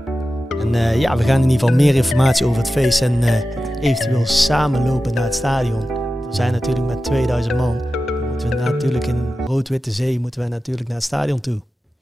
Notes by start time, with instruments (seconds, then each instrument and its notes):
Already playing: synth pluck A4
0.07 sub bass D2, synth keys A3 D4 F#4
0.50 sub bass E2, synth keys G3 D4 E4, synth pluck G4
0.80 sub bass E2
0.94 synth keys G3 D4 E4
1.09 sub bass E2
1.23 synth keys G3 D4 E4
1.67 sub bass E3, synth pluck B4
1.96 sub bass E2, synth keys G3 D4 E4
2.11 synth pluck D5
2.26 synth pluck E5
2.40 sub bass B1, synth keys G3 D4 F#4
2.54 sub bass A1, synth keys A3 C#4 G4
2.84 synth pluck C#5
3.13 sub bass A1
3.27 synth keys A3 C#4 G4, synth pluck D5
3.42 sub bass A1
3.56 synth keys A3 C#4 F#4
3.86 synth pluck E5
4.00 sub bass A2, synth pluck C#5
4.29 sub bass A1, synth keys A3 C#4 G4
4.73 sub bass A1, synth keys A3 C#4 G4
5.17 sub bass G1, synth keys B3 E4 G4, synth pluck B4
5.46 sub bass G1
5.60 synth keys B3 E4 G4
5.75 sub bass G1
5.89 synth keys B3 E4 G4
6.33 sub bass G2
6.62 sub bass G1, synth keys B3 E4 G4
7.06 sub bass C#2, synth keys B3 E4 A4
7.49 sub bass D2, synth keys A3 D4 F#4, synth pluck B4
7.79 sub bass D2
7.93 synth keys A3 D4 F#4, synth pluck A4
8.08 sub bass D2, synth pluck A4
8.22 synth keys A3 D4 F#4
8.52 synth pluck B4
8.66 sub bass D3, synth pluck A4
8.95 sub bass D2, synth keys A3 D4 F#4
9.39 sub bass D2, synth keys A3 D4 F#4